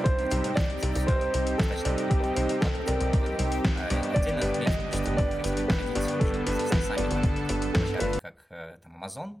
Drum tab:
HH |xxxxxxxxxxxxxxxx|xxxxxxxxxxxxxxxx|xxxxxxxxxxxxxxxx|xxxxxxxxxxxxxxxx|
SD |----o-------o---|----o-------o---|----o-------o---|----o-------o---|
BD |o---o---o---o---|o---o---o---o---|o---o---o---o---|o---o---o---o---|